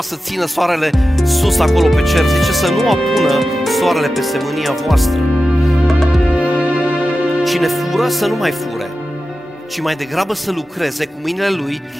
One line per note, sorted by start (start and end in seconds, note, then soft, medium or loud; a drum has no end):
0.93 2.63 D2 medium
0.93 2.92 D3 medium
0.93 1.08 C4 medium
0.93 kick medium
0.93 closed hi-hat soft
1.18 1.42 F4 medium
1.18 closed hi-hat medium
1.31 closed hi-hat soft
1.43 1.67 C4 medium
1.43 1.95 A4 medium
1.43 kick medium
1.43 closed hi-hat soft
1.53 3.32 D4 medium
1.68 1.82 A4 medium
1.68 closed hi-hat medium
1.80 2.92 F4 medium
1.80 4.31 C5 medium
1.80 closed hi-hat soft
1.93 2.69 D5 loud
1.93 kick medium
1.93 closed hi-hat soft
2.18 2.41 C4 medium
2.18 closed hi-hat medium
2.30 closed hi-hat soft
2.42 2.66 C5 medium
2.42 kick loud
2.42 closed hi-hat soft
2.67 2.91 C4 medium
2.67 3.69 C5 loud
2.67 closed hi-hat medium
2.79 closed hi-hat soft
2.92 3.93 A1 medium
2.92 3.92 A3 medium
2.92 3.16 G4 medium
2.92 kick medium
2.92 closed hi-hat soft
3.12 3.92 E4 medium
3.17 3.41 C4 medium
3.17 closed hi-hat medium
3.29 closed hi-hat soft
3.37 4.31 G4 medium
3.42 kick loud
3.42 closed hi-hat soft
3.66 3.81 A4 loud
3.66 4.17 A#4 medium
3.66 closed hi-hat medium
3.79 closed hi-hat soft
3.91 4.36 G1 loud
3.91 4.91 G3 medium
3.91 4.06 D4 medium
3.91 kick loud
3.91 closed hi-hat soft
4.16 4.40 G4 loud
4.16 closed hi-hat medium
4.27 4.91 D4 medium
4.27 closed hi-hat soft
4.36 4.91 F4 medium
4.36 4.90 A#4 medium
4.41 4.86 F1 medium
4.41 4.65 D4 medium
4.41 kick loud
4.41 closed hi-hat soft
4.66 4.80 A#4 medium
4.66 closed hi-hat medium
4.78 closed hi-hat soft
4.90 6.35 D2 medium
4.90 9.64 D3 medium
4.90 5.14 C4 medium
4.90 9.64 F4 loud
4.90 kick loud
4.98 9.63 D4 medium
5.06 9.64 F4 medium
5.13 9.63 C5 medium
5.90 snare medium
6.02 snare medium
6.14 kick medium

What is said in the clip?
să țină soarele sus acolo pe cer. Zice să nu apună soarele peste mânia voastră. Cine fură să nu mai fure, ci mai degrabă să lucreze cu mâinile lui